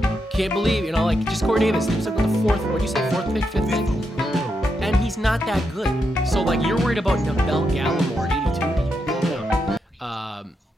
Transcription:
0.03 fingered electric bass A1, clean electric guitar G4, reed electric piano C#5, kick, ride
0.19 muted fingered electric bass stroke
0.34 fingered electric bass G1, reed electric piano D5, kick, hi-hat pedal, ride
0.51 clean electric guitar F4, snare, ride
0.64 fingered electric bass C#2, reed electric piano C#5, snare, ride
0.95 fingered electric bass A2, clean electric guitar A4, kick, hi-hat pedal, ride
1.11 kick, ride
1.26 fingered electric bass A1, clean electric guitar G4, ride
1.41 reed electric piano F3 A3 C#4 E4 G4, muted fingered electric bass stroke, kick
1.56 fingered electric bass E2, reed electric piano A3 C#4 E4 F4 A4, hi-hat pedal, ride
1.74 clean electric guitar E4, snare
1.88 fingered electric bass A1, snare, ride
2.05 reed electric piano E4
2.17 fingered electric bass A2, reed electric piano F3 A3 C#4 E4 G4 A4, clean electric guitar D4, kick, hi-hat pedal, ride
2.34 reed electric piano B4, ride
2.47 fingered electric bass D2, reed electric piano D3 G3 C4 F4 A4 C5, clean electric guitar G4, kick, ride
2.59 reed electric piano D3 C4 B4
2.63 reed electric piano G3 F4 B4
2.70 reed electric piano C5
2.79 reed electric piano D5, kick, hi-hat pedal, ride
2.95 fingered electric bass C3, clean electric guitar F4, reed electric piano E5
3.10 reed electric piano F5, snare, ride
3.26 fingered electric bass D2, reed electric piano A4
3.41 clean electric guitar A4, kick, hi-hat pedal, ride
3.54 fingered electric bass D2, reed electric piano D3 G3 C4 F4 A4, kick
3.71 clean electric guitar F4, ride
3.87 fingered electric bass A1, kick, snare
4.02 muted fingered electric bass stroke, hi-hat pedal, ride
4.18 fingered electric bass D3, clean electric guitar E4, snare, ride
4.33 reed electric piano A5, snare, ride
4.49 fingered electric bass G2, reed electric piano F5
4.62 reed electric piano D3 G3 C4 F4 C5 D5, clean electric guitar D4, muted fingered electric bass stroke, kick, hi-hat pedal, ride
4.79 fingered electric bass F2, reed electric piano A4, snare
4.93 fingered electric bass C2, clean electric guitar F#4, reed electric piano A#4, kick, ride
5.09 muted fingered electric bass stroke
5.24 fingered electric bass A#1, kick, hi-hat pedal, ride
5.40 clean electric guitar E4, snare, ride
5.54 fingered electric bass E2, snare, ride
5.86 fingered electric bass C3, clean electric guitar G#4, kick, hi-hat pedal, ride
6.02 kick, ride
6.15 fingered electric bass C2, clean electric guitar F#4, ride
6.31 reed electric piano E3 A#3 C4 D#4 G#4, kick, snare
6.45 fingered electric bass G#1, reed electric piano E3 A#3 C4 D#4 F#4, hi-hat pedal, ride
6.64 clean electric guitar E4
6.77 fingered electric bass C2, snare, ride
7.07 fingered electric bass C2, reed electric piano E3 A#3 C4 D#4 G#4, clean electric guitar D#4, kick, hi-hat pedal, ride
7.24 ride
7.36 fingered electric bass F2, reed electric piano D3 G3 C4 F4 A4, clean electric guitar G4, kick, ride
7.51 reed electric piano D3 G3 C4 F4 G4
7.69 kick, hi-hat pedal, ride
7.85 fingered electric bass D3, clean electric guitar F4
7.99 snare, ride
8.16 fingered electric bass F2, reed electric piano G5
8.30 clean electric guitar A4, reed electric piano A5, kick, hi-hat pedal, ride
8.44 fingered electric bass F2, reed electric piano D3 G3 C4 F4 B4 F5, kick
8.61 clean electric guitar G4, reed electric piano E5, ride
8.77 fingered electric bass C2, reed electric piano D5, kick
8.90 reed electric piano B4, muted fingered electric bass stroke, hi-hat pedal, ride
9.07 fingered electric bass F3, clean electric guitar F4, reed electric piano G#4, ride
9.22 reed electric piano A4, snare, ride
9.32 reed electric piano C5
9.37 fingered electric bass A2
9.42 reed electric piano E5
9.50 reed electric piano D3 G3 C4 F4 B4 G5, clean electric guitar E4, kick, hi-hat pedal, ride
9.68 fingered electric bass A2, reed electric piano F5, snare

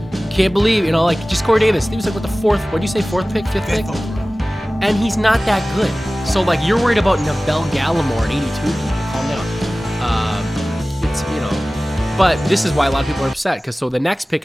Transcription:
Already playing: overdriven electric guitar D3, twelve-string acoustic guitar A3 D4 F#4
0.12 fingered electric bass A1, twelve-string acoustic guitar A2 D3 A3 D4 F#4, snare, open hi-hat
0.36 overdriven electric guitar A2 D3, twelve-string acoustic guitar A3 D4 F#4, kick
0.59 fingered electric bass A1, overdriven electric guitar A2, twelve-string acoustic guitar D3 A3 D4 F#4, kick, open hi-hat
0.85 fingered electric bass A1, overdriven electric guitar A2 D3
1.07 fingered electric bass A1, twelve-string acoustic guitar A2 D3 A3 D4 F#4, snare, open hi-hat
1.31 fingered electric bass G1, overdriven electric guitar G3, twelve-string acoustic guitar A3 D4 G4, kick
1.55 fingered electric bass G1, twelve-string acoustic guitar G3 A3 D4 G4, open hi-hat
1.79 fingered electric bass G1, overdriven electric guitar G3, twelve-string acoustic guitar A3 D4 G4, kick
2.03 fingered electric bass G1, twelve-string acoustic guitar G3 A3 D4 G4, snare, open hi-hat
2.26 overdriven electric guitar G3, twelve-string acoustic guitar A3 D4 G4, kick
2.50 fingered electric bass D2, twelve-string acoustic guitar G3 A3 D4 G4, kick, open hi-hat
2.73 fingered electric bass G1, overdriven electric guitar G3 A3
2.97 fingered electric bass G1, twelve-string acoustic guitar G3 A3 D4 G4, snare, open hi-hat
3.21 fingered electric bass G1, overdriven electric guitar G3, twelve-string acoustic guitar A3 D4 G4
3.46 fingered electric bass G1, twelve-string acoustic guitar G3 A3 D4 G4, kick, open hi-hat
3.68 fingered electric bass G1, overdriven electric guitar G3, twelve-string acoustic guitar A3 D4 G4, kick
3.92 fingered electric bass G1, twelve-string acoustic guitar G3 A3 D4 G4, snare, open hi-hat
4.16 overdriven electric guitar G3, twelve-string acoustic guitar A3 D4 G4, kick
4.39 fingered electric bass G1, twelve-string acoustic guitar G3 A3 D4 G4, kick, open hi-hat
4.63 fingered electric bass G1, overdriven electric guitar G3 A3
4.87 fingered electric bass G1, twelve-string acoustic guitar G3 A3 D4 G4, snare, open hi-hat
5.10 fingered electric bass G1, overdriven electric guitar G3, twelve-string acoustic guitar A3 D4 G4
5.34 fingered electric bass C2, twelve-string acoustic guitar C3 E3 G3 E4 G4, overdriven electric guitar C4, kick, crash
5.58 fingered electric bass C2, open hi-hat
5.81 fingered electric bass C2, twelve-string acoustic guitar E3 G3 E4 G4, snare, open hi-hat
6.05 fingered electric bass C2, twelve-string acoustic guitar G3 E4 G4, open hi-hat
6.28 fingered electric bass G2, twelve-string acoustic guitar C3 E3 G3 E4 G4, overdriven electric guitar C4, kick, open hi-hat
6.53 fingered electric bass C2, open hi-hat
6.76 fingered electric bass F#1, twelve-string acoustic guitar E3 G3 E4 G4, snare, open hi-hat
6.89 snare
7.00 fingered electric bass G1, overdriven electric guitar G2 D3 G4, twelve-string acoustic guitar G3 B3 D4 A4, kick
7.24 fingered electric bass G1, open hi-hat
7.48 fingered electric bass G1, open hi-hat
7.71 fingered electric bass G1, twelve-string acoustic guitar G3 B3 D4 A4, snare, open hi-hat
7.95 fingered electric bass G1, overdriven electric guitar G2 D3 G3 G4, twelve-string acoustic guitar B3 D4 A4, open hi-hat
8.19 fingered electric bass D2, twelve-string acoustic guitar G3 B3 D4 A4, kick, open hi-hat
8.42 fingered electric bass G1, open hi-hat
8.66 fingered electric bass D2, twelve-string acoustic guitar G3 B3 D4 A4, snare, open hi-hat
8.89 fingered electric bass A1, overdriven electric guitar A2 E3, twelve-string acoustic guitar C#4 A4, kick, open hi-hat
8.93 twelve-string acoustic guitar A3
9.13 fingered electric bass A1, twelve-string acoustic guitar A2 E3 A3 C#4 A4, crash
9.37 fingered electric bass A1, open hi-hat
9.60 fingered electric bass A1, twelve-string acoustic guitar E3 A3 C#4 A4, snare, open hi-hat
9.84 fingered electric bass A1, overdriven electric guitar A2 E3, twelve-string acoustic guitar A3 C#4 A4, open hi-hat
10.08 fingered electric bass E2, twelve-string acoustic guitar A2 E3 A3 C#4 A4, kick, open hi-hat
10.31 fingered electric bass A1, open hi-hat
10.55 fingered electric bass E2, twelve-string acoustic guitar E3 A3 C#4 A4, snare, open hi-hat
10.79 fingered electric bass C#2, twelve-string acoustic guitar A3 C#4 A4, open hi-hat
11.03 fingered electric bass D2, twelve-string acoustic guitar D3 F#3 A3 B3 F#4, overdriven electric guitar D4, kick, open hi-hat
11.27 fingered electric bass D2, open hi-hat
11.50 fingered electric bass D2, twelve-string acoustic guitar F#3 A3 B3 F#4, snare, open hi-hat
11.73 fingered electric bass D2, twelve-string acoustic guitar A3 B3 F#4, open hi-hat
11.97 fingered electric bass A2, twelve-string acoustic guitar D3 F#3 A3 B3 F#4, overdriven electric guitar D4, kick, open hi-hat
12.21 fingered electric bass D2, kick, open hi-hat
12.44 fingered electric bass A2, twelve-string acoustic guitar F#3 A3 B3 F#4, snare, open hi-hat
12.68 fingered electric bass C#2, twelve-string acoustic guitar A3 B3 F#4, open hi-hat
12.92 fingered electric bass C2, twelve-string acoustic guitar C3 E3 G3 E4 G4, overdriven electric guitar C4, kick, crash
13.15 fingered electric bass C2, open hi-hat

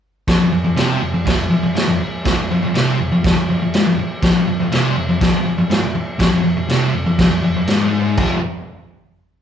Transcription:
0.28 distorted electric guitar F2, kick, snare, crash
0.40 distorted electric guitar F2
0.52 distorted electric guitar F2
0.65 distorted electric guitar F2
0.75 distorted electric guitar C3, snare, crash
1.02 distorted electric guitar F2
1.14 distorted electric guitar F2
1.25 distorted electric guitar F2, kick, snare, crash
1.38 distorted electric guitar F2
1.50 distorted electric guitar F2
1.63 distorted electric guitar F2
1.75 distorted electric guitar G#2, snare, crash
1.88 distorted electric guitar F2
2.01 muted distorted electric guitar stroke
2.25 distorted electric guitar F2, kick, snare, crash
2.38 distorted electric guitar F2
2.51 distorted electric guitar F2
2.63 distorted electric guitar F2
2.74 distorted electric guitar C3, snare, crash
2.99 distorted electric guitar F2
3.12 distorted electric guitar F2
3.24 distorted electric guitar F2, kick, snare, crash
3.36 distorted electric guitar F2
3.49 distorted electric guitar F2
3.62 distorted electric guitar F2
3.74 distorted electric guitar G#2, snare, crash
3.87 distorted electric guitar F2
3.98 muted distorted electric guitar stroke
4.22 distorted electric guitar F2, kick, snare, crash
4.34 distorted electric guitar F2
4.47 distorted electric guitar F2
4.60 distorted electric guitar F2
4.72 distorted electric guitar C3, snare, crash
4.96 distorted electric guitar F2
5.09 distorted electric guitar F2
5.21 distorted electric guitar F2, kick, snare, crash
5.34 distorted electric guitar F2
5.45 distorted electric guitar F2
5.58 distorted electric guitar F2
5.70 distorted electric guitar G#2, snare, crash
5.83 distorted electric guitar F2
5.95 muted distorted electric guitar stroke
6.19 distorted electric guitar F2, kick, snare, crash
6.32 distorted electric guitar F2
6.44 distorted electric guitar F2
6.57 distorted electric guitar F2
6.69 distorted electric guitar C3, snare, crash
6.93 distorted electric guitar F2
7.06 distorted electric guitar F2
7.19 distorted electric guitar F2, kick, snare, crash
7.31 distorted electric guitar F2
7.43 distorted electric guitar F2
7.56 distorted electric guitar F2
7.67 distorted electric guitar G#2, snare, crash
8.17 distorted electric guitar F2 C3 F3, kick, floor tom, crash

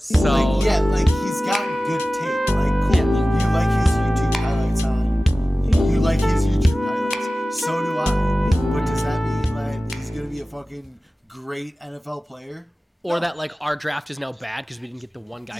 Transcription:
0.10 fm electric piano A3 B3
0.14 analog synth bass G1, fm electric piano D4, kick, closed hi-hat
0.18 fm electric piano E4 G4
0.61 flugelhorn A4, closed hi-hat
1.07 analog synth bass G1, flugelhorn B4, kick, closed hi-hat
1.52 finger snap, closed hi-hat
1.99 closed hi-hat
2.25 flugelhorn C5
2.47 analog synth bass G1, flugelhorn B4, closed hi-hat
2.90 fm electric piano A3 B3, kick
2.94 analog synth bass A1, fm electric piano C4 E4, flugelhorn G4, closed hi-hat
3.01 fm electric piano G4
3.40 closed hi-hat
3.86 analog synth bass A1, kick, closed hi-hat
4.32 finger snap, closed hi-hat
4.79 closed hi-hat
5.26 analog synth bass F#1, kick, closed hi-hat
5.68 fm electric piano A3 B3
5.73 analog synth bass G1, fm electric piano D4 E4, kick, closed hi-hat
5.79 fm electric piano G4
6.19 flugelhorn A4, closed hi-hat
6.65 analog synth bass G1, flugelhorn B4, kick, closed hi-hat
7.10 finger snap, closed hi-hat
7.58 closed hi-hat
7.62 flugelhorn B4
8.06 analog synth bass G1, closed hi-hat
8.47 fm electric piano A3 B3
8.52 analog synth bass A1, fm electric piano C4, flugelhorn A4, kick, closed hi-hat
8.56 fm electric piano E4 G4
8.98 closed hi-hat
9.44 analog synth bass A1, kick, closed hi-hat
9.90 finger snap, closed hi-hat
10.37 closed hi-hat
10.84 analog synth bass G1, kick, closed hi-hat

